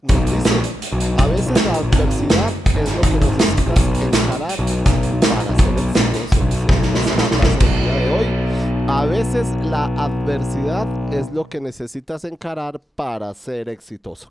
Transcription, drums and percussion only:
0.09 kick, closed hi-hat
0.27 closed hi-hat
0.45 snare, closed hi-hat
0.64 closed hi-hat
0.82 closed hi-hat
1.00 closed hi-hat
1.18 kick, closed hi-hat
1.37 closed hi-hat
1.55 snare, closed hi-hat
1.74 closed hi-hat
1.92 kick, closed hi-hat
2.11 closed hi-hat
2.30 snare, closed hi-hat
2.48 closed hi-hat
2.66 kick, closed hi-hat
2.86 snare, closed hi-hat
3.03 kick, closed hi-hat
3.22 kick, closed hi-hat
3.39 snare, closed hi-hat
3.57 kick, closed hi-hat
3.76 kick, closed hi-hat
3.95 closed hi-hat
4.13 snare, closed hi-hat
4.32 closed hi-hat
4.49 closed hi-hat
4.67 closed hi-hat
4.86 kick, snare, closed hi-hat
5.03 closed hi-hat
5.22 snare, closed hi-hat
5.40 closed hi-hat
5.58 kick, closed hi-hat
5.77 closed hi-hat
5.95 snare, closed hi-hat
6.14 snare, closed hi-hat
6.32 kick, closed hi-hat
6.51 closed hi-hat
6.69 kick, snare
6.82 snare
6.94 snare
7.06 snare
7.18 snare
7.31 snare
7.42 kick, snare
7.60 kick, crash

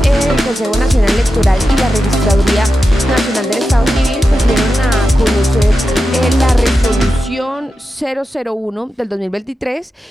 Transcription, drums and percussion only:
0.04 kick, closed hi-hat, ride
0.13 snare
0.21 closed hi-hat, ride, shaker
0.30 cross-stick
0.39 snare, closed hi-hat, ride
0.47 cross-stick
0.56 closed hi-hat, ride, shaker
0.65 cross-stick, closed hi-hat
0.73 closed hi-hat, ride
0.91 kick, closed hi-hat, ride, shaker
1.08 snare, closed hi-hat, ride
1.17 kick
1.26 snare, closed hi-hat, ride, shaker
1.34 closed hi-hat
1.43 kick, closed hi-hat, ride
1.61 kick, snare, closed hi-hat, ride, shaker
1.69 cross-stick, snare
1.78 snare, closed hi-hat, ride
1.87 cross-stick
1.96 closed hi-hat, ride, shaker
2.04 closed hi-hat
2.13 closed hi-hat, ride
2.22 snare
2.30 kick, closed hi-hat, ride, shaker
2.39 snare
2.48 snare, closed hi-hat, ride
2.57 snare
2.65 closed hi-hat, ride, shaker
2.74 closed hi-hat, ride
2.83 kick, closed hi-hat, ride
2.92 snare
3.00 closed hi-hat, ride, shaker
3.09 cross-stick
3.18 snare, closed hi-hat, ride
3.26 cross-stick
3.35 snare, closed hi-hat, ride, shaker
3.44 cross-stick, closed hi-hat
3.53 snare, closed hi-hat, ride
3.61 snare, ride
3.70 kick, closed hi-hat, ride, shaker
3.87 snare, closed hi-hat, ride
3.96 kick
4.05 snare, closed hi-hat, ride, shaker
4.14 closed hi-hat
4.22 kick, closed hi-hat, ride
4.40 kick, snare, closed hi-hat, ride, shaker
4.48 cross-stick, snare
4.57 snare, closed hi-hat, ride
4.66 cross-stick
4.75 closed hi-hat, ride, shaker
4.83 closed hi-hat
4.92 closed hi-hat, ride
5.01 snare
5.09 kick, closed hi-hat, ride, shaker
5.18 snare
5.27 snare, closed hi-hat, ride
5.36 snare
5.44 closed hi-hat, ride, shaker
5.53 closed hi-hat, ride
5.62 kick, closed hi-hat, ride
5.71 snare
5.79 closed hi-hat, ride, shaker
5.88 cross-stick, shaker
5.97 snare, closed hi-hat, ride
6.05 cross-stick
6.14 snare, closed hi-hat, ride, shaker
6.23 cross-stick, snare, closed hi-hat, ride
6.32 snare, closed hi-hat, ride
6.40 snare, closed hi-hat, ride
6.49 kick, snare, closed hi-hat, ride, shaker
6.58 snare, ride
6.66 snare, closed hi-hat, ride
6.75 kick
6.84 closed hi-hat, ride, shaker
6.93 closed hi-hat, shaker
7.01 snare, floor tom, open hi-hat

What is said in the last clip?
el Consejo Nacional Electoral y la Registraduría Nacional del Estado Civil pues dieron a conocer eh, la resolución 001 del 2023